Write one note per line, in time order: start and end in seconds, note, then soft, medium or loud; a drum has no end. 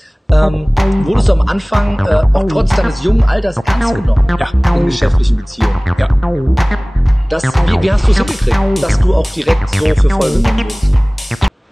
0.29 0.37 G1 medium
0.29 0.34 G2 medium
0.29 kick loud
0.42 0.48 G3 medium
0.54 0.58 G1 medium
0.66 0.73 D1 medium
0.78 1.03 G3 loud
0.78 kick loud
0.78 clap loud
1.02 1.09 C3 loud
1.15 1.29 G1 medium
1.15 1.21 G#2 loud
1.26 1.30 G2 medium
1.26 kick loud
1.39 1.46 A#1 medium
1.75 1.79 G3 loud
1.75 kick loud
1.75 clap loud
1.87 1.91 G2 medium
1.99 2.06 G2 loud
2.11 2.18 G#2 loud
2.11 kick medium
2.23 2.31 G1 medium
2.23 2.27 G2 medium
2.23 kick loud
2.36 2.49 G3 medium
2.47 2.61 D3 medium
2.60 2.67 D1 medium
2.60 2.66 G3 medium
2.71 2.75 G3 loud
2.71 kick loud
2.71 clap loud
2.84 2.88 A#3 loud
3.08 3.23 G1 medium
3.20 kick loud
3.20 clap soft
3.56 3.60 A#2 medium
3.68 3.72 G3 loud
3.68 kick loud
3.68 clap loud
3.81 3.94 A#3 loud
3.92 3.99 F2 loud
4.05 4.12 F1 medium
4.05 kick medium
4.16 4.24 F1 medium
4.16 4.21 F2 medium
4.16 kick loud
4.29 4.35 F3 loud
4.41 4.45 F1 medium
4.53 4.61 C2 medium
4.65 4.91 F3 medium
4.65 kick loud
4.65 clap loud
4.89 4.96 A#2 medium
5.02 5.16 F1 medium
5.02 5.08 G2 loud
5.13 5.17 F2 medium
5.13 kick loud
5.26 5.33 G#1 medium
5.62 5.66 F3 loud
5.62 kick loud
5.62 clap loud
5.74 5.78 F2 medium
5.86 5.93 F2 loud
5.98 6.05 G2 loud
5.98 kick medium
6.10 6.18 F1 medium
6.10 6.14 F2 medium
6.10 kick loud
6.23 6.36 F3 medium
6.34 6.48 C3 medium
6.47 6.54 C2 medium
6.47 6.53 F3 medium
6.58 6.63 F3 medium
6.58 kick loud
6.58 clap loud
6.71 6.75 G#3 loud
6.95 7.10 F1 loud
7.07 kick loud
7.07 clap soft
7.44 7.50 C3 loud
7.55 7.66 F3 medium
7.55 kick loud
7.55 clap loud
7.68 7.81 F2 medium
7.79 7.86 G2 medium
7.92 7.99 D#1 medium
7.92 kick medium
8.04 8.11 G1 medium
8.04 8.08 G2 medium
8.04 kick loud
8.16 8.23 G3 loud
8.28 8.32 G1 medium
8.28 open hi-hat loud
8.40 8.48 D1 medium
8.52 8.78 G3 medium
8.52 kick loud
8.52 clap loud
8.76 8.83 C3 loud
8.76 open hi-hat loud
8.89 9.03 G1 loud
8.89 8.95 G#2 loud
9.00 9.05 G2 medium
9.00 kick loud
9.13 9.20 A#1 medium
9.25 open hi-hat loud
9.49 9.53 G3 loud
9.49 kick loud
9.49 clap loud
9.61 9.65 G2 medium
9.73 9.80 G2 loud
9.73 open hi-hat loud
9.85 9.92 G#2 loud
9.85 kick medium
9.97 10.05 G1 medium
9.97 10.01 G2 medium
9.97 kick loud
10.10 10.23 G3 medium
10.21 10.35 D3 medium
10.21 open hi-hat loud
10.34 10.41 D1 medium
10.34 10.40 G3 medium
10.45 10.50 G3 medium
10.45 kick loud
10.45 clap loud
10.58 10.62 A#3 loud
10.70 open hi-hat loud
10.82 10.97 G1 loud
10.94 kick loud
10.94 clap soft
11.18 open hi-hat loud
11.31 11.35 A#2 medium
11.42 11.46 G3 loud
11.42 kick loud
11.42 clap loud